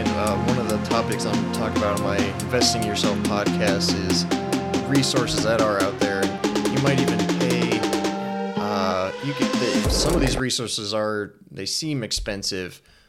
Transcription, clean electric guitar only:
0.06 G#3 G#4
0.91 A#3 A#4
1.76 C4 C5
2.61 F4 F5
3.03 G#3 G#4
3.46 F3 F4
4.31 G3 G4
5.16 D#3 D#4
6.01 G3 G4
6.44 G#3 G#4
6.86 F3 F4
7.71 G3 G4
8.57 G#3 G#4
9.42 C4 C5

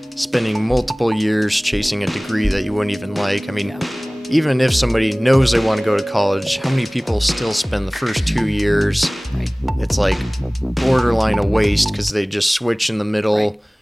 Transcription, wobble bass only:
1.20 G#1
2.51 G#1
3.38 G#1
4.68 G#1
5.99 G#1
6.86 G#1
8.16 G#1
9.25 B1
9.68 B1
10.99 B1
11.64 G#1

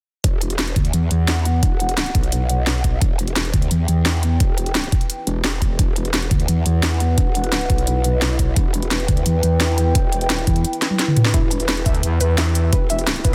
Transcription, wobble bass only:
0.24 E1
0.76 D2
0.93 E2
1.11 E2
1.63 E1
2.15 B1
3.02 E1
3.54 D2
3.71 E2
3.88 E2
4.40 E1
5.27 E1
5.79 E1
6.31 D2
6.48 E2
6.66 E2
7.18 E1
7.70 B1
8.56 E1
9.08 D2
9.26 E2
9.43 E2
9.95 E1
10.47 E2
11.34 E1
12.73 E1

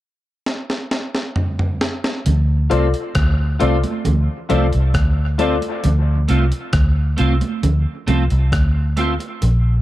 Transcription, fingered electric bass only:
2.27 D2
2.72 C2
3.16 D2
3.62 C2
4.06 D2
4.51 C2
4.75 C2
4.95 D2
5.85 D2
6.30 C2
6.74 D2
7.20 C2
7.64 D2
8.08 C2
8.32 C2
8.53 D2
9.43 A#1

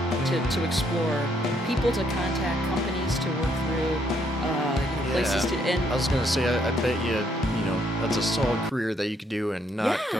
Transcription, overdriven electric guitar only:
Already playing: C4 F4
0.10 F3 A3 C4 F4
0.45 F3 A3 C4 F4
0.78 F3 A3 C4 F4
1.11 F3 A3 C4 F4
1.44 F3 A3 C4 F4
1.78 C3 E3 G3 C4 E4
2.11 C3 E3 G3 C4 E4
2.45 C3 E3 G3 C4 E4
2.78 C3 E3 G3 C4 E4
3.11 C3 E3 G3 C4 E4
3.44 C3 E3 G3 C4 E4
3.77 C3 E3 G3 C4 E4
4.10 C3 E3 G3 C4 E4
4.43 C3 E3 G3 C4 E4
4.77 C3 E3 G3 C4 E4
5.10 C3 E3 G3 C4 E4
5.43 C3 E3 G3 C4 E4
5.78 C3 E3 G3 C4 E4
6.11 C3 E3 G3 C4 E4
6.44 C3 E3 G3 C4 E4
6.78 C3 E3 G3 C4 E4
7.09 C3 E3 G3 C4 E4
7.43 A2 E3 A3 C#4 E4
7.76 A2 E3 A3 C#4 E4
8.09 A2 E3 A3 C#4 E4
8.43 A2 E3 A3 C#4 E4

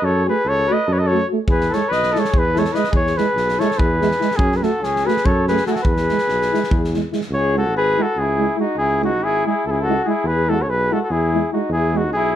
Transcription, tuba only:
0.02 F#2
0.44 C#2
0.88 F#2
1.47 E2
1.91 B1
2.34 E2
2.93 E2
3.35 B1
3.78 E2
4.38 F#2
4.81 C#2
5.25 F#2
5.85 E2
6.27 B1
6.70 E2
7.30 C#2
7.72 G#1
8.16 C#2
8.76 C#2
9.20 G#1
9.66 C#2
10.24 E2
10.68 B1
11.10 E2
11.69 E2
12.13 B1

